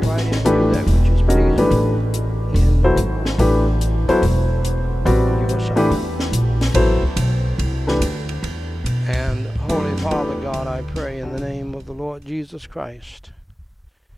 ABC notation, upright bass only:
X:1
M:4/4
L:1/8
Q:"Swing" 1/4=143
K:A
V:1 name="Upright bass" clef=bass
A,,,3 =G,,, E,,,3 ^G,,, | A,,,4 E,,,2 G,,,2 | A,,,3 z E,,,4 | A,,,4 E,,2 ^A,,,2 |
A,,, z B,,,2 =C,,2 D,,2 | E,,2 B,,2 A,,2 F,,2 | E,,2 D,,2 (3=C,, A,,, =G,,, B,,,2 | A,,, z F,,,2 =G,,,2 B,,,2 |]